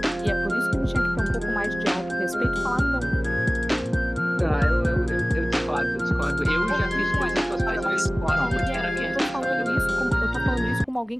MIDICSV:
0, 0, Header, 1, 7, 480
1, 0, Start_track
1, 0, Key_signature, -4, "minor"
1, 0, Tempo, 458015
1, 1001, Time_signature, 4, 2, 24, 8
1, 11365, End_track
2, 0, Start_track
2, 0, Title_t, "Flute"
2, 0, Program_c, 0, 73
2, 281, Note_on_c, 0, 91, 87
2, 502, Note_off_c, 0, 91, 0
2, 522, Note_on_c, 0, 89, 89
2, 743, Note_off_c, 0, 89, 0
2, 1001, Note_on_c, 0, 89, 116
2, 1222, Note_off_c, 0, 89, 0
2, 1240, Note_on_c, 0, 91, 81
2, 1462, Note_off_c, 0, 91, 0
2, 1482, Note_on_c, 0, 92, 84
2, 1933, Note_off_c, 0, 92, 0
2, 2205, Note_on_c, 0, 91, 86
2, 2424, Note_off_c, 0, 91, 0
2, 2440, Note_on_c, 0, 89, 95
2, 2892, Note_off_c, 0, 89, 0
2, 2921, Note_on_c, 0, 89, 101
2, 3142, Note_off_c, 0, 89, 0
2, 3163, Note_on_c, 0, 91, 85
2, 3383, Note_off_c, 0, 91, 0
2, 3398, Note_on_c, 0, 92, 91
2, 3851, Note_off_c, 0, 92, 0
2, 4125, Note_on_c, 0, 91, 83
2, 4344, Note_off_c, 0, 91, 0
2, 4360, Note_on_c, 0, 89, 86
2, 4581, Note_off_c, 0, 89, 0
2, 4836, Note_on_c, 0, 89, 117
2, 5059, Note_off_c, 0, 89, 0
2, 5081, Note_on_c, 0, 91, 82
2, 5302, Note_off_c, 0, 91, 0
2, 5325, Note_on_c, 0, 92, 83
2, 5774, Note_off_c, 0, 92, 0
2, 6041, Note_on_c, 0, 91, 92
2, 6262, Note_off_c, 0, 91, 0
2, 6279, Note_on_c, 0, 89, 83
2, 6731, Note_off_c, 0, 89, 0
2, 6763, Note_on_c, 0, 89, 113
2, 6983, Note_off_c, 0, 89, 0
2, 7002, Note_on_c, 0, 91, 82
2, 7222, Note_off_c, 0, 91, 0
2, 7243, Note_on_c, 0, 92, 100
2, 7694, Note_off_c, 0, 92, 0
2, 7961, Note_on_c, 0, 91, 86
2, 8182, Note_off_c, 0, 91, 0
2, 8202, Note_on_c, 0, 89, 90
2, 8423, Note_off_c, 0, 89, 0
2, 8682, Note_on_c, 0, 89, 118
2, 8902, Note_off_c, 0, 89, 0
2, 8921, Note_on_c, 0, 91, 82
2, 9142, Note_off_c, 0, 91, 0
2, 9163, Note_on_c, 0, 92, 82
2, 9613, Note_off_c, 0, 92, 0
2, 9885, Note_on_c, 0, 91, 84
2, 10104, Note_off_c, 0, 91, 0
2, 10120, Note_on_c, 0, 89, 94
2, 10572, Note_off_c, 0, 89, 0
2, 10601, Note_on_c, 0, 89, 108
2, 10822, Note_off_c, 0, 89, 0
2, 10843, Note_on_c, 0, 91, 83
2, 11063, Note_off_c, 0, 91, 0
2, 11078, Note_on_c, 0, 92, 89
2, 11365, Note_off_c, 0, 92, 0
2, 11365, End_track
3, 0, Start_track
3, 0, Title_t, "Violin section"
3, 0, Program_c, 1, 48
3, 6761, Note_on_c, 1, 84, 127
3, 7679, Note_off_c, 1, 84, 0
3, 7722, Note_on_c, 1, 80, 86
3, 7950, Note_off_c, 1, 80, 0
3, 7961, Note_on_c, 1, 79, 76
3, 8189, Note_off_c, 1, 79, 0
3, 8681, Note_on_c, 1, 77, 118
3, 9599, Note_off_c, 1, 77, 0
3, 9641, Note_on_c, 1, 79, 84
3, 9869, Note_off_c, 1, 79, 0
3, 9881, Note_on_c, 1, 77, 81
3, 10109, Note_off_c, 1, 77, 0
3, 10601, Note_on_c, 1, 82, 107
3, 11365, Note_off_c, 1, 82, 0
3, 11365, End_track
4, 0, Start_track
4, 0, Title_t, "Ambient pad"
4, 0, Program_c, 2, 92
4, 0, Note_on_c, 2, 53, 86
4, 0, Note_on_c, 2, 65, 76
4, 0, Note_on_c, 2, 67, 75
4, 0, Note_on_c, 2, 72, 95
4, 2883, Note_off_c, 2, 53, 0
4, 2883, Note_off_c, 2, 67, 0
4, 2883, Note_off_c, 2, 72, 0
4, 2921, Note_on_c, 2, 58, 81
4, 2921, Note_on_c, 2, 70, 94
4, 2921, Note_on_c, 2, 72, 76
4, 6723, Note_off_c, 2, 58, 0
4, 6723, Note_off_c, 2, 70, 0
4, 6723, Note_off_c, 2, 72, 0
4, 6762, Note_on_c, 2, 53, 85
4, 6762, Note_on_c, 2, 67, 75
4, 6762, Note_on_c, 2, 72, 88
4, 10559, Note_off_c, 2, 65, 0
4, 10563, Note_off_c, 2, 53, 0
4, 10563, Note_off_c, 2, 67, 0
4, 10563, Note_off_c, 2, 72, 0
4, 10601, Note_on_c, 2, 72, 77
4, 10602, Note_on_c, 2, 58, 86
4, 10602, Note_on_c, 2, 65, 76
4, 10602, Note_on_c, 2, 70, 94
4, 11365, Note_off_c, 2, 58, 0
4, 11365, Note_off_c, 2, 65, 0
4, 11365, Note_off_c, 2, 70, 0
4, 11365, Note_off_c, 2, 72, 0
4, 11365, End_track
5, 0, Start_track
5, 0, Title_t, "Grand piano"
5, 0, Program_c, 3, 0
5, 0, Control_c, 3, 64, 127
5, 0, Note_on_c, 3, 53, 97
5, 0, Note_on_c, 3, 55, 85
5, 0, Note_on_c, 3, 56, 93
5, 0, Note_on_c, 3, 60, 82
5, 44, Note_on_c, 3, 65, 108
5, 271, Note_off_c, 3, 60, 0
5, 281, Note_off_c, 3, 53, 0
5, 287, Note_on_c, 3, 60, 87
5, 496, Note_off_c, 3, 56, 0
5, 512, Note_on_c, 3, 56, 92
5, 521, Note_off_c, 3, 55, 0
5, 761, Note_on_c, 3, 55, 83
5, 1003, Note_on_c, 3, 53, 94
5, 1229, Note_off_c, 3, 55, 0
5, 1243, Note_off_c, 3, 65, 0
5, 1244, Note_on_c, 3, 55, 77
5, 1462, Note_off_c, 3, 56, 0
5, 1478, Note_on_c, 3, 56, 91
5, 1484, Note_off_c, 3, 60, 0
5, 1720, Note_on_c, 3, 60, 83
5, 1957, Note_on_c, 3, 65, 103
5, 2184, Note_off_c, 3, 60, 0
5, 2200, Note_on_c, 3, 60, 83
5, 2202, Note_off_c, 3, 53, 0
5, 2429, Note_off_c, 3, 56, 0
5, 2443, Note_off_c, 3, 55, 0
5, 2445, Note_on_c, 3, 56, 92
5, 2680, Note_on_c, 3, 55, 82
5, 2918, Note_on_c, 3, 46, 91
5, 2919, Note_off_c, 3, 65, 0
5, 2920, Note_off_c, 3, 60, 0
5, 2921, Note_off_c, 3, 55, 0
5, 2923, Note_off_c, 3, 56, 0
5, 2937, Control_c, 3, 64, 0
5, 3114, Control_c, 3, 64, 127
5, 3165, Note_on_c, 3, 49, 81
5, 3401, Note_on_c, 3, 53, 92
5, 3646, Note_on_c, 3, 58, 86
5, 3879, Note_on_c, 3, 60, 97
5, 4106, Note_off_c, 3, 58, 0
5, 4120, Note_off_c, 3, 46, 0
5, 4122, Note_on_c, 3, 58, 82
5, 4353, Note_off_c, 3, 53, 0
5, 4363, Note_off_c, 3, 49, 0
5, 4369, Note_on_c, 3, 53, 85
5, 4600, Note_on_c, 3, 49, 78
5, 4839, Note_on_c, 3, 46, 101
5, 5063, Note_off_c, 3, 49, 0
5, 5079, Note_on_c, 3, 49, 77
5, 5080, Note_off_c, 3, 60, 0
5, 5306, Note_off_c, 3, 53, 0
5, 5322, Note_off_c, 3, 58, 0
5, 5322, Note_on_c, 3, 53, 88
5, 5558, Note_on_c, 3, 58, 84
5, 5799, Note_on_c, 3, 60, 97
5, 6022, Note_off_c, 3, 58, 0
5, 6037, Note_on_c, 3, 58, 78
5, 6040, Note_off_c, 3, 46, 0
5, 6265, Note_off_c, 3, 53, 0
5, 6280, Note_off_c, 3, 49, 0
5, 6281, Note_on_c, 3, 53, 91
5, 6520, Note_on_c, 3, 49, 79
5, 6745, Note_off_c, 3, 53, 0
5, 6759, Note_off_c, 3, 58, 0
5, 6760, Note_off_c, 3, 60, 0
5, 6760, Note_on_c, 3, 53, 96
5, 6761, Note_off_c, 3, 49, 0
5, 6777, Control_c, 3, 64, 0
5, 6962, Control_c, 3, 64, 127
5, 7000, Note_on_c, 3, 55, 83
5, 7241, Note_on_c, 3, 56, 91
5, 7484, Note_on_c, 3, 60, 83
5, 7724, Note_on_c, 3, 65, 109
5, 7951, Note_off_c, 3, 60, 0
5, 7961, Note_off_c, 3, 53, 0
5, 7967, Note_on_c, 3, 60, 87
5, 8177, Note_off_c, 3, 56, 0
5, 8192, Note_on_c, 3, 56, 90
5, 8201, Note_off_c, 3, 55, 0
5, 8441, Note_on_c, 3, 55, 83
5, 8684, Note_on_c, 3, 53, 94
5, 8909, Note_off_c, 3, 55, 0
5, 8923, Note_off_c, 3, 65, 0
5, 8924, Note_on_c, 3, 55, 76
5, 9143, Note_off_c, 3, 56, 0
5, 9158, Note_on_c, 3, 56, 90
5, 9164, Note_off_c, 3, 60, 0
5, 9400, Note_on_c, 3, 60, 86
5, 9637, Note_on_c, 3, 65, 109
5, 9864, Note_off_c, 3, 60, 0
5, 9879, Note_on_c, 3, 60, 89
5, 9882, Note_off_c, 3, 53, 0
5, 10108, Note_off_c, 3, 56, 0
5, 10123, Note_off_c, 3, 55, 0
5, 10124, Note_on_c, 3, 56, 90
5, 10359, Note_on_c, 3, 55, 82
5, 10598, Note_on_c, 3, 46, 94
5, 10599, Note_off_c, 3, 65, 0
5, 10600, Note_off_c, 3, 55, 0
5, 10600, Note_off_c, 3, 60, 0
5, 10603, Note_off_c, 3, 56, 0
5, 10615, Control_c, 3, 64, 0
5, 10771, Control_c, 3, 64, 127
5, 10845, Note_on_c, 3, 49, 81
5, 11081, Note_on_c, 3, 53, 90
5, 11326, Note_on_c, 3, 58, 86
5, 11365, Note_off_c, 3, 46, 0
5, 11365, Note_off_c, 3, 49, 0
5, 11365, Note_off_c, 3, 53, 0
5, 11365, Note_off_c, 3, 58, 0
5, 11365, End_track
6, 0, Start_track
6, 0, Title_t, "808-style bass"
6, 0, Program_c, 4, 38
6, 0, Note_on_c, 4, 29, 107
6, 262, Note_off_c, 4, 29, 0
6, 281, Note_on_c, 4, 29, 108
6, 512, Note_off_c, 4, 29, 0
6, 761, Note_on_c, 4, 29, 106
6, 876, Note_off_c, 4, 29, 0
6, 881, Note_on_c, 4, 29, 107
6, 996, Note_off_c, 4, 29, 0
6, 1001, Note_on_c, 4, 29, 117
6, 1232, Note_off_c, 4, 29, 0
6, 1241, Note_on_c, 4, 29, 109
6, 1357, Note_off_c, 4, 29, 0
6, 1361, Note_on_c, 4, 29, 105
6, 2519, Note_off_c, 4, 29, 0
6, 2561, Note_on_c, 4, 29, 104
6, 2907, Note_off_c, 4, 29, 0
6, 2921, Note_on_c, 4, 34, 117
6, 3267, Note_off_c, 4, 34, 0
6, 3281, Note_on_c, 4, 34, 110
6, 3521, Note_on_c, 4, 46, 98
6, 3537, Note_off_c, 4, 34, 0
6, 3635, Note_off_c, 4, 46, 0
6, 3641, Note_on_c, 4, 34, 110
6, 4001, Note_on_c, 4, 46, 102
6, 4017, Note_off_c, 4, 34, 0
6, 4115, Note_off_c, 4, 46, 0
6, 4121, Note_on_c, 4, 34, 116
6, 4361, Note_on_c, 4, 53, 100
6, 4377, Note_off_c, 4, 34, 0
6, 4589, Note_off_c, 4, 53, 0
6, 4601, Note_on_c, 4, 34, 98
6, 4716, Note_off_c, 4, 34, 0
6, 4721, Note_on_c, 4, 34, 106
6, 5067, Note_off_c, 4, 34, 0
6, 5081, Note_on_c, 4, 34, 107
6, 5196, Note_off_c, 4, 34, 0
6, 5201, Note_on_c, 4, 34, 107
6, 5441, Note_on_c, 4, 46, 102
6, 5457, Note_off_c, 4, 34, 0
6, 5555, Note_off_c, 4, 46, 0
6, 5561, Note_on_c, 4, 34, 107
6, 6368, Note_off_c, 4, 34, 0
6, 6401, Note_on_c, 4, 34, 103
6, 6747, Note_off_c, 4, 34, 0
6, 6761, Note_on_c, 4, 29, 119
6, 7107, Note_off_c, 4, 29, 0
6, 7122, Note_on_c, 4, 29, 104
6, 7467, Note_off_c, 4, 29, 0
6, 7482, Note_on_c, 4, 29, 108
6, 7942, Note_off_c, 4, 29, 0
6, 7962, Note_on_c, 4, 29, 110
6, 8192, Note_off_c, 4, 29, 0
6, 8442, Note_on_c, 4, 29, 101
6, 8557, Note_off_c, 4, 29, 0
6, 8562, Note_on_c, 4, 29, 106
6, 8677, Note_off_c, 4, 29, 0
6, 8682, Note_on_c, 4, 29, 118
6, 8912, Note_off_c, 4, 29, 0
6, 8922, Note_on_c, 4, 29, 106
6, 9037, Note_off_c, 4, 29, 0
6, 9042, Note_on_c, 4, 29, 103
6, 10200, Note_off_c, 4, 29, 0
6, 10242, Note_on_c, 4, 29, 102
6, 10587, Note_off_c, 4, 29, 0
6, 10601, Note_on_c, 4, 34, 117
6, 10947, Note_off_c, 4, 34, 0
6, 10961, Note_on_c, 4, 34, 109
6, 11201, Note_on_c, 4, 46, 102
6, 11217, Note_off_c, 4, 34, 0
6, 11315, Note_off_c, 4, 46, 0
6, 11321, Note_on_c, 4, 34, 110
6, 11365, Note_off_c, 4, 34, 0
6, 11365, End_track
7, 0, Start_track
7, 0, Title_t, "Drums"
7, 41, Note_on_c, 9, 38, 127
7, 41, Note_on_c, 9, 42, 67
7, 48, Note_on_c, 9, 39, 105
7, 121, Note_off_c, 9, 42, 0
7, 121, Note_on_c, 9, 42, 67
7, 146, Note_off_c, 9, 38, 0
7, 153, Note_off_c, 9, 39, 0
7, 201, Note_off_c, 9, 42, 0
7, 201, Note_on_c, 9, 42, 66
7, 281, Note_off_c, 9, 42, 0
7, 281, Note_on_c, 9, 42, 78
7, 386, Note_off_c, 9, 42, 0
7, 521, Note_on_c, 9, 42, 76
7, 626, Note_off_c, 9, 42, 0
7, 761, Note_on_c, 9, 42, 85
7, 866, Note_off_c, 9, 42, 0
7, 1001, Note_on_c, 9, 42, 85
7, 1106, Note_off_c, 9, 42, 0
7, 1242, Note_on_c, 9, 42, 59
7, 1322, Note_off_c, 9, 42, 0
7, 1322, Note_on_c, 9, 42, 58
7, 1401, Note_off_c, 9, 42, 0
7, 1401, Note_on_c, 9, 42, 60
7, 1481, Note_off_c, 9, 42, 0
7, 1481, Note_on_c, 9, 42, 75
7, 1586, Note_off_c, 9, 42, 0
7, 1721, Note_on_c, 9, 42, 84
7, 1826, Note_off_c, 9, 42, 0
7, 1961, Note_on_c, 9, 38, 127
7, 1961, Note_on_c, 9, 42, 80
7, 1968, Note_on_c, 9, 39, 100
7, 2066, Note_off_c, 9, 38, 0
7, 2066, Note_off_c, 9, 42, 0
7, 2073, Note_off_c, 9, 39, 0
7, 2201, Note_on_c, 9, 42, 77
7, 2306, Note_off_c, 9, 42, 0
7, 2441, Note_on_c, 9, 42, 73
7, 2545, Note_off_c, 9, 42, 0
7, 2681, Note_on_c, 9, 46, 92
7, 2786, Note_off_c, 9, 46, 0
7, 2921, Note_on_c, 9, 42, 88
7, 3026, Note_off_c, 9, 42, 0
7, 3161, Note_on_c, 9, 42, 77
7, 3266, Note_off_c, 9, 42, 0
7, 3401, Note_on_c, 9, 42, 72
7, 3506, Note_off_c, 9, 42, 0
7, 3641, Note_on_c, 9, 42, 65
7, 3721, Note_off_c, 9, 42, 0
7, 3721, Note_on_c, 9, 42, 64
7, 3801, Note_off_c, 9, 42, 0
7, 3801, Note_on_c, 9, 42, 68
7, 3881, Note_off_c, 9, 42, 0
7, 3881, Note_on_c, 9, 38, 126
7, 3881, Note_on_c, 9, 42, 68
7, 3888, Note_on_c, 9, 39, 102
7, 3961, Note_off_c, 9, 42, 0
7, 3961, Note_on_c, 9, 42, 66
7, 3986, Note_off_c, 9, 38, 0
7, 3993, Note_off_c, 9, 39, 0
7, 4041, Note_off_c, 9, 42, 0
7, 4041, Note_on_c, 9, 42, 65
7, 4121, Note_off_c, 9, 42, 0
7, 4121, Note_on_c, 9, 42, 76
7, 4226, Note_off_c, 9, 42, 0
7, 4361, Note_on_c, 9, 42, 74
7, 4466, Note_off_c, 9, 42, 0
7, 4601, Note_on_c, 9, 42, 85
7, 4706, Note_off_c, 9, 42, 0
7, 4841, Note_on_c, 9, 36, 125
7, 4841, Note_on_c, 9, 42, 83
7, 4946, Note_off_c, 9, 36, 0
7, 4946, Note_off_c, 9, 42, 0
7, 5081, Note_on_c, 9, 42, 70
7, 5186, Note_off_c, 9, 42, 0
7, 5321, Note_on_c, 9, 42, 76
7, 5426, Note_off_c, 9, 42, 0
7, 5441, Note_on_c, 9, 42, 44
7, 5546, Note_off_c, 9, 42, 0
7, 5561, Note_on_c, 9, 42, 82
7, 5666, Note_off_c, 9, 42, 0
7, 5801, Note_on_c, 9, 38, 127
7, 5802, Note_on_c, 9, 42, 82
7, 5809, Note_on_c, 9, 39, 104
7, 5906, Note_off_c, 9, 38, 0
7, 5906, Note_off_c, 9, 42, 0
7, 5913, Note_off_c, 9, 39, 0
7, 6042, Note_on_c, 9, 42, 76
7, 6146, Note_off_c, 9, 42, 0
7, 6281, Note_on_c, 9, 42, 75
7, 6386, Note_off_c, 9, 42, 0
7, 6521, Note_on_c, 9, 42, 73
7, 6521, Note_on_c, 9, 46, 91
7, 6601, Note_off_c, 9, 42, 0
7, 6601, Note_on_c, 9, 42, 75
7, 6626, Note_off_c, 9, 46, 0
7, 6682, Note_off_c, 9, 42, 0
7, 6682, Note_on_c, 9, 42, 69
7, 6762, Note_off_c, 9, 42, 0
7, 6762, Note_on_c, 9, 42, 83
7, 6867, Note_off_c, 9, 42, 0
7, 7002, Note_on_c, 9, 42, 76
7, 7107, Note_off_c, 9, 42, 0
7, 7242, Note_on_c, 9, 42, 77
7, 7347, Note_off_c, 9, 42, 0
7, 7482, Note_on_c, 9, 42, 65
7, 7562, Note_off_c, 9, 42, 0
7, 7562, Note_on_c, 9, 42, 66
7, 7642, Note_off_c, 9, 42, 0
7, 7642, Note_on_c, 9, 42, 67
7, 7721, Note_on_c, 9, 38, 127
7, 7722, Note_off_c, 9, 42, 0
7, 7722, Note_on_c, 9, 42, 70
7, 7729, Note_on_c, 9, 39, 104
7, 7802, Note_off_c, 9, 42, 0
7, 7802, Note_on_c, 9, 42, 67
7, 7826, Note_off_c, 9, 38, 0
7, 7833, Note_off_c, 9, 39, 0
7, 7882, Note_off_c, 9, 42, 0
7, 7882, Note_on_c, 9, 42, 66
7, 7962, Note_off_c, 9, 42, 0
7, 7962, Note_on_c, 9, 42, 77
7, 8067, Note_off_c, 9, 42, 0
7, 8202, Note_on_c, 9, 42, 75
7, 8306, Note_off_c, 9, 42, 0
7, 8442, Note_on_c, 9, 42, 85
7, 8546, Note_off_c, 9, 42, 0
7, 8682, Note_on_c, 9, 42, 85
7, 8786, Note_off_c, 9, 42, 0
7, 8922, Note_on_c, 9, 42, 60
7, 9002, Note_off_c, 9, 42, 0
7, 9002, Note_on_c, 9, 42, 60
7, 9082, Note_off_c, 9, 42, 0
7, 9082, Note_on_c, 9, 42, 61
7, 9162, Note_off_c, 9, 42, 0
7, 9162, Note_on_c, 9, 42, 74
7, 9266, Note_off_c, 9, 42, 0
7, 9402, Note_on_c, 9, 42, 81
7, 9507, Note_off_c, 9, 42, 0
7, 9642, Note_on_c, 9, 38, 123
7, 9642, Note_on_c, 9, 42, 79
7, 9649, Note_on_c, 9, 39, 101
7, 9746, Note_off_c, 9, 38, 0
7, 9747, Note_off_c, 9, 42, 0
7, 9754, Note_off_c, 9, 39, 0
7, 9881, Note_on_c, 9, 42, 76
7, 9986, Note_off_c, 9, 42, 0
7, 10121, Note_on_c, 9, 42, 71
7, 10226, Note_off_c, 9, 42, 0
7, 10361, Note_on_c, 9, 46, 93
7, 10466, Note_off_c, 9, 46, 0
7, 10601, Note_on_c, 9, 42, 86
7, 10706, Note_off_c, 9, 42, 0
7, 10841, Note_on_c, 9, 42, 74
7, 10946, Note_off_c, 9, 42, 0
7, 11081, Note_on_c, 9, 42, 76
7, 11186, Note_off_c, 9, 42, 0
7, 11321, Note_on_c, 9, 42, 65
7, 11365, Note_off_c, 9, 42, 0
7, 11365, End_track
0, 0, End_of_file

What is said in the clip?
e é por isso que ele tinha que ter um pouco mais de auto-respeito e falar não. Ah, eu, eu, eu, eu, discordo, eu discordo. Eu Ô, já fiz Miguel, coisas com as quais eu discordo não. porque Miguel, era minha eu tô falando isso como Eu tô falando isso como alguém